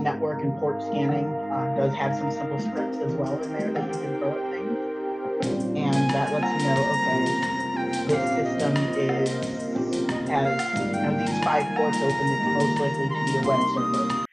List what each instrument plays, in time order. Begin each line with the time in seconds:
Already playing: tine electric piano G#2 C4 D#4 G4 G#4 A#4, analog synth pad G#3 D#4 A#4 F5 A#5
0.09 cabasa
0.26 cabasa
0.43 low conga
0.59 cabasa
0.76 cabasa
0.93 high conga, cabasa
1.09 low conga, low woodblock
1.27 cabasa
1.43 cabasa
1.60 cabasa
1.76 high conga
1.94 cabasa
2.10 cabasa
2.27 cabasa
2.59 high conga, cabasa
2.73 tine electric piano C4 D#4, analog synth pad G4 C5 G5, cabasa
2.77 tine electric piano G4 A#4
2.93 cabasa
3.09 low conga
3.26 cabasa
3.43 cabasa
3.59 high conga, cabasa
3.76 low conga, low woodblock
3.93 cabasa
5.40 fingered electric bass A#1, analog synth pad C#3 A#3 F4 A#4 C5, tine electric piano C4 C#4, kick, open hi-hat, cabasa
5.44 tine electric piano G3 F4
5.60 cabasa
5.93 fingered electric bass A#1, flute G#5, open hi-hat, cabasa
6.09 kick, cross-stick, open hi-hat, cabasa
6.27 cabasa
6.42 flute A#5, low woodblock
6.60 open hi-hat, cabasa
6.76 kick, open hi-hat, cabasa
6.94 cabasa
7.07 fingered electric bass A#1, tine electric piano C4 C#4
7.11 tine electric piano F4 G4
7.26 fingered electric bass F1, open hi-hat, cabasa
7.43 kick, cross-stick, open hi-hat, cabasa
7.60 cabasa
7.77 flute G5
7.93 open hi-hat, cabasa
8.07 fingered electric bass A#1, tine electric piano C4 C#4 F4, flute G5, kick, open hi-hat, cabasa
8.13 tine electric piano G4, flute F5
8.27 cabasa
8.44 flute D#5
8.60 fingered electric bass A#1, open hi-hat, cabasa
8.76 kick, cross-stick, open hi-hat, cabasa
8.93 cabasa
9.09 low woodblock
9.26 open hi-hat, cabasa
9.43 kick, open hi-hat, cabasa
9.60 cabasa
9.75 fingered electric bass A#1, tine electric piano C4 C#4 F4 G4
9.93 fingered electric bass F1, open hi-hat, cabasa
10.09 flute D#5, kick, cross-stick, open hi-hat, cabasa
10.26 cabasa
10.44 analog synth pad D#3 F3 F4, flute F5
10.59 open hi-hat, cabasa, low woodblock
10.73 fingered electric bass G#1, tine electric piano G#3 A#3, kick, open hi-hat, cabasa
10.77 tine electric piano G3 D#4
10.94 flute G5, cabasa
11.26 fingered electric bass G#1, flute A#5, open hi-hat, cabasa
11.31 flute G#5
11.43 kick, cross-stick, open hi-hat, cabasa
11.60 cabasa
11.76 flute A#5, low woodblock
11.93 open hi-hat, cabasa
12.10 kick, open hi-hat, cabasa
12.27 cabasa
12.40 fingered electric bass G#1, tine electric piano G#3 A#3
12.44 tine electric piano D#4 G4
12.60 fingered electric bass D#2, open hi-hat, cabasa
12.76 kick, cross-stick, open hi-hat, cabasa
12.94 cabasa
13.10 flute C6
13.14 flute A#5
13.27 open hi-hat, cabasa
13.40 fingered electric bass C2, analog synth pad C3 G3 D#4, tine electric piano A#3 C4, kick, open hi-hat, cabasa
13.44 tine electric piano D#4 G4, flute C6
13.61 cabasa
13.77 flute D#6
13.94 fingered electric bass C2, open hi-hat, cabasa
14.10 kick, cross-stick, open hi-hat, cabasa